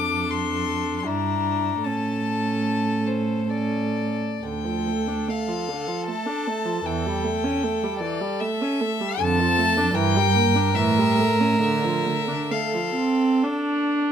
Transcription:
Already playing: F2 D4 A4 D6
0.30 C6
0.99 C6
1.05 G2 D4 E4 A#5
1.83 A2 C#4 A4 A5
3.07 C5
3.48 C#4 A4 D5
4.43 D2 D3 A4 G5
4.65 F3
4.88 A3
5.08 D4
5.28 A3 F5
5.48 F3
5.68 D3
5.88 F3
6.06 A3 A5
6.26 D4
6.47 A3
6.66 F3
6.85 E2 E3 G5
7.06 G3
7.24 A3
7.44 C#4
7.63 A3
7.84 G3
8.00 E3 D5
8.21 G3
8.40 A3 E5
8.61 C#4
8.81 A3
9.01 G3
9.20 F2 D3 A4 A5
9.40 F3
9.59 A3
9.77 D4
9.95 G2 E3 A#4 G5
10.17 G3
10.35 A#3
10.55 D4
10.75 A2 E3 E5
10.99 G3
11.19 A3
11.40 C#4
11.61 D3 E5
11.85 F3
12.06 A3
12.28 D4
12.51 A3 A4 F5
12.74 F3
12.95 C4
13.43 D4

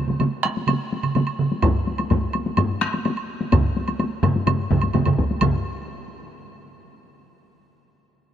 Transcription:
0.08 taiko mid, taiko high
0.20 taiko mid, taiko high, high woodblock
0.43 taiko rim, taiko high, high woodblock
0.57 taiko high
0.67 taiko mid, taiko high, high woodblock
0.93 taiko high
1.03 taiko mid, high woodblock
1.15 taiko mid, taiko high, high woodblock
1.27 high woodblock
1.39 taiko mid
1.52 taiko high
1.62 taiko, taiko low-mid, taiko high, high woodblock
1.87 taiko high
1.98 taiko high, high woodblock
2.10 taiko, taiko low-mid, taiko high, high woodblock
2.33 taiko high, high woodblock
2.46 taiko high
2.57 taiko low-mid, taiko high, high woodblock
2.81 taiko rim, taiko high
2.93 taiko high, high woodblock
3.05 taiko high, high woodblock
3.17 high woodblock
3.41 taiko high
3.52 taiko, taiko low-mid, taiko mid, taiko high, high woodblock
3.77 taiko high
3.88 taiko high, high woodblock
4.00 taiko high, high woodblock
4.23 taiko low-mid, taiko mid, taiko high, high woodblock
4.36 taiko high
4.47 taiko low-mid, taiko mid, taiko high, high woodblock
4.71 taiko, taiko low-mid, taiko mid, taiko high
4.82 taiko high, high woodblock
4.93 taiko low-mid, taiko mid, taiko high, high woodblock
5.05 taiko low-mid, taiko mid, high woodblock
5.19 taiko, taiko high
5.31 taiko high
5.41 taiko, taiko low-mid, taiko mid, taiko high, high woodblock

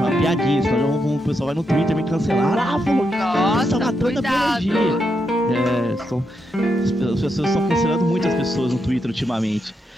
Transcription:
0.06 C3 D#3 D4
0.11 F3 F4
0.39 G3 G4
0.65 A3 A4
1.68 F3 A3 D#4 G4
2.30 G3 G4
2.57 F3 F4
2.86 G3 G4
3.12 A3 A4
3.34 A#2 F3 A3 D4
4.68 F3 A3 D4
4.74 A#3 A#4
5.00 A3 A4
5.28 A#3 A#4
5.55 C4 C5
6.54 G3
6.59 A#3
6.63 F4
7.44 G3 G4
7.70 A#3 A#4
8.19 F#3 A#3 E4
8.24 G#4

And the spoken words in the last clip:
É uma piadinha, senão já vão, o pessoal vai no Twitter me cancelar. Ah, falou Nossa, tá matando cuidado. a biologia. É, são, as pessoas estão cancelando muitas pessoas no Twitter ultimamente.